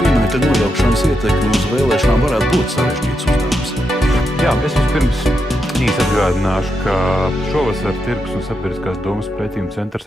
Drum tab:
CC |----------------|----------------|----------------|x---------------|
HH |x-xxx-xxx-xxx-xx|x-xxx-xxx-xxx-xx|x-xxx-xxx-xxx-xx|----------------|
SD |----o-------o---|----o-------o---|------------oooo|o---------------|
BD |o-----o-o-o-----|o---------o-----|o-----o-o-o-----|----------------|

CC |----------------|
HH |----------------|
SD |----------------|
BD |----------------|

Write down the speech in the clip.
pieminiekta nojaukšanas ietekmi uz vēlēšanām varētu būt sarežģīts uzdevums. Jā, es vispirms Īsi atgādināšu, ka šovasar Tirgus un Sabiedriskās domas pētījuma centrs